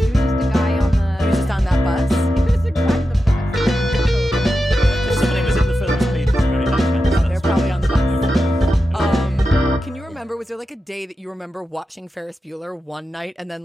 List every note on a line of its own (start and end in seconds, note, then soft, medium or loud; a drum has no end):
0.02 kick medium
0.02 snare soft
0.02 closed hi-hat medium
0.15 0.36 C2 medium
0.15 0.45 C4 medium
0.15 0.46 E4 medium
0.15 0.46 A#4 medium
0.15 0.46 D5 medium
0.15 kick loud
0.15 snare soft
0.15 closed hi-hat medium
0.41 0.52 C2 medium
0.41 snare soft
0.41 closed hi-hat medium
0.54 0.75 E2 medium
0.54 0.84 C4 medium
0.54 0.85 E4 medium
0.54 0.85 A#4 medium
0.54 0.85 D5 medium
0.54 snare loud
0.54 closed hi-hat medium
0.80 0.90 E2 medium
0.80 kick medium
0.80 snare soft
0.80 closed hi-hat medium
0.93 1.14 E2 medium
0.93 kick loud
0.93 closed hi-hat medium
1.19 1.30 E2 medium
1.19 1.41 C4 medium
1.19 1.41 E4 medium
1.19 1.40 A#4 medium
1.19 1.40 D5 loud
1.19 snare soft
1.19 closed hi-hat medium
1.32 1.63 C2 medium
1.32 snare loud
1.32 closed hi-hat medium
1.59 kick medium
1.59 snare soft
1.59 closed hi-hat medium
1.71 1.92 C2 medium
1.71 2.01 C4 medium
1.71 2.02 E4 medium
1.71 2.02 A#4 medium
1.71 2.02 D5 medium
1.71 kick loud
1.71 closed hi-hat medium
1.98 2.08 C2 medium
1.98 snare soft
1.98 closed hi-hat medium
2.10 2.31 E2 medium
2.10 2.40 C4 medium
2.10 2.41 E4 medium
2.10 2.41 A#4 medium
2.10 2.41 D5 medium
2.10 snare loud
2.10 closed hi-hat medium
2.36 2.46 E2 medium
2.36 kick medium
2.36 snare soft
2.36 closed hi-hat medium
2.49 2.70 E2 medium
2.49 kick loud
2.49 closed hi-hat medium
2.76 2.86 E2 medium
2.76 2.97 C4 medium
2.76 2.97 E4 medium
2.76 2.96 A#4 medium
2.76 2.96 D5 medium
2.76 snare soft
2.76 closed hi-hat medium
2.88 3.19 F1 medium
2.88 snare loud
2.88 closed hi-hat medium
3.15 kick medium
3.15 snare soft
3.15 closed hi-hat medium
3.27 3.48 G1 medium
3.27 3.57 G3 medium
3.27 3.58 B3 medium
3.27 3.58 F4 medium
3.27 3.58 A4 medium
3.27 kick loud
3.27 closed hi-hat medium
3.53 3.64 G1 medium
3.53 3.57 A4 medium
3.53 3.57 B4 medium
3.53 snare soft
3.53 closed hi-hat medium
3.57 3.66 D4 medium
3.57 3.66 F4 medium
3.57 3.66 A4 medium
3.57 3.69 A#4 medium
3.57 3.66 B4 medium
3.66 3.87 B1 medium
3.66 3.96 G3 medium
3.66 3.97 B3 medium
3.66 3.97 F4 medium
3.66 3.97 A4 medium
3.66 3.94 B4 medium
3.66 snare loud
3.66 closed hi-hat medium
3.92 4.02 B1 medium
3.92 3.96 A4 medium
3.92 3.96 B4 medium
3.92 4.07 B4 medium
3.92 kick medium
3.92 snare soft
3.92 closed hi-hat medium
3.99 4.05 D4 medium
3.99 4.05 F4 medium
3.99 4.05 A4 medium
3.99 4.05 B4 medium
4.05 4.26 B1 medium
4.05 4.33 A#4 medium
4.05 kick loud
4.05 closed hi-hat medium
4.31 4.42 B1 medium
4.31 4.53 G3 medium
4.31 4.53 B3 medium
4.31 4.38 D4 medium
4.31 4.38 F4 medium
4.31 4.53 F4 medium
4.31 4.52 A4 medium
4.31 4.38 A4 medium
4.31 4.45 B4 medium
4.31 4.38 D5 medium
4.31 snare soft
4.31 closed hi-hat medium
4.44 4.75 G1 medium
4.44 4.72 D5 loud
4.44 snare loud
4.44 closed hi-hat medium
4.70 4.74 A4 medium
4.70 6.24 B4 medium
4.70 4.74 D5 medium
4.70 kick medium
4.70 snare soft
4.70 closed hi-hat medium
4.77 4.83 D4 medium
4.77 4.83 F4 medium
4.77 4.83 A4 medium
4.77 4.83 D5 medium
4.83 5.04 G1 medium
4.83 5.14 G3 medium
4.83 5.14 B3 medium
4.83 5.14 F4 medium
4.83 5.14 A4 medium
4.83 kick loud
4.83 closed hi-hat medium
5.09 5.20 G1 medium
5.09 5.13 A4 medium
5.09 5.13 B4 medium
5.09 snare soft
5.09 closed hi-hat medium
5.16 5.23 D4 medium
5.16 5.23 F4 medium
5.16 5.23 A4 medium
5.16 5.23 B4 medium
5.22 5.43 B1 medium
5.22 5.53 G3 medium
5.22 5.53 B3 medium
5.22 5.53 F4 medium
5.22 5.53 A4 medium
5.22 snare loud
5.22 closed hi-hat medium
5.48 5.58 B1 medium
5.48 5.52 A4 medium
5.48 5.52 B4 loud
5.48 kick medium
5.48 snare soft
5.48 closed hi-hat medium
5.55 5.61 D4 medium
5.55 5.62 F4 medium
5.55 5.62 A4 medium
5.55 5.62 B4 medium
5.61 5.82 B1 medium
5.61 kick loud
5.61 closed hi-hat medium
5.87 5.97 B1 medium
5.87 6.09 G3 medium
5.87 6.09 B3 medium
5.87 5.95 D4 medium
5.87 6.08 F4 medium
5.87 5.95 F4 medium
5.87 6.08 A4 medium
5.87 5.95 A4 medium
5.87 5.95 D5 medium
5.87 snare soft
5.87 closed hi-hat medium
6.00 6.31 B1 medium
6.00 snare loud
6.00 closed hi-hat medium
6.27 6.30 A4 medium
6.27 6.30 B4 medium
6.27 kick medium
6.27 snare soft
6.27 closed hi-hat medium
6.34 6.40 D4 medium
6.34 6.40 F4 medium
6.34 6.40 A4 medium
6.34 6.40 D5 medium
6.39 6.60 C2 medium
6.39 6.70 C4 medium
6.39 6.70 E4 medium
6.39 6.70 A#4 medium
6.39 6.70 D5 loud
6.39 kick loud
6.39 closed hi-hat medium
6.66 6.76 C2 medium
6.66 6.69 G4 medium
6.66 6.70 A#4 medium
6.66 snare soft
6.66 closed hi-hat medium
6.72 6.79 D4 medium
6.72 6.79 E4 medium
6.72 6.79 G4 medium
6.72 6.79 A#4 medium
6.78 6.99 E2 medium
6.78 7.09 C4 medium
6.78 7.09 E4 medium
6.78 7.09 A#4 medium
6.78 7.09 D5 medium
6.78 snare loud
6.78 closed hi-hat medium
7.04 7.14 E2 medium
7.04 7.08 G4 medium
7.04 7.09 A#4 loud
7.04 kick medium
7.04 snare soft
7.04 closed hi-hat medium
7.11 7.18 D4 medium
7.11 7.18 E4 medium
7.11 7.18 G4 medium
7.11 7.18 A#4 medium
7.17 7.38 E2 medium
7.17 kick loud
7.17 closed hi-hat medium
7.43 7.54 E2 medium
7.43 7.65 C4 medium
7.43 7.50 D4 medium
7.43 7.50 E4 medium
7.43 7.65 E4 medium
7.43 7.50 G4 medium
7.43 7.50 A#4 medium
7.43 7.65 A#4 medium
7.43 7.64 D5 medium
7.43 snare soft
7.43 closed hi-hat medium
7.56 7.87 C2 medium
7.56 snare loud
7.56 closed hi-hat medium
7.83 7.86 G4 medium
7.83 7.86 A#4 medium
7.83 kick medium
7.83 snare soft
7.83 closed hi-hat medium
7.89 7.95 D4 medium
7.89 7.96 E4 medium
7.89 7.95 G4 medium
7.89 7.96 A#4 medium
7.95 8.16 C2 medium
7.95 8.26 C4 medium
7.95 8.26 E4 medium
7.95 8.26 A#4 medium
7.95 8.26 D5 medium
7.95 kick loud
7.95 closed hi-hat medium
8.21 8.31 C2 medium
8.21 8.25 G4 medium
8.21 8.25 A4 medium
8.21 snare soft
8.21 closed hi-hat medium
8.28 8.35 D4 medium
8.28 8.35 E4 medium
8.28 8.35 G4 medium
8.28 8.35 A#4 medium
8.34 8.55 E2 medium
8.34 8.65 C4 medium
8.34 8.65 E4 medium
8.34 8.65 A#4 medium
8.34 8.65 D5 medium
8.34 snare loud
8.34 closed hi-hat medium
8.61 8.70 E2 medium
8.61 8.64 G4 medium
8.61 8.64 A4 medium
8.61 kick medium
8.61 snare soft
8.61 closed hi-hat medium
8.67 8.73 D4 medium
8.67 8.73 E4 medium
8.67 8.74 G4 medium
8.67 8.74 A#4 medium
8.73 8.94 E2 medium
8.73 kick loud
8.73 snare soft
8.73 closed hi-hat medium
8.99 9.09 E2 medium
8.99 9.21 C4 medium
8.99 9.06 D4 medium
8.99 9.06 E4 medium
8.99 9.21 E4 medium
8.99 9.06 G4 medium
8.99 9.06 A#4 medium
8.99 9.20 A#4 medium
8.99 9.20 D5 medium
8.99 snare soft
8.99 closed hi-hat medium
9.12 9.42 C2 medium
9.12 snare loud
9.12 closed hi-hat medium
9.39 9.42 G4 medium
9.39 9.42 A#4 medium
9.39 kick medium
9.39 snare soft
9.39 closed hi-hat medium
9.45 9.50 D4 medium
9.45 9.50 E4 medium
9.45 9.50 G4 medium
9.45 9.51 A#4 medium
9.51 9.76 C2 medium
9.51 9.72 C4 medium
9.51 9.76 D4 medium
9.51 9.72 E4 medium
9.51 9.76 E4 medium
9.51 9.76 G4 medium
9.51 9.76 A#4 medium
9.51 9.73 A#4 medium
9.51 9.73 D5 loud
9.51 kick loud
9.51 floor tom loud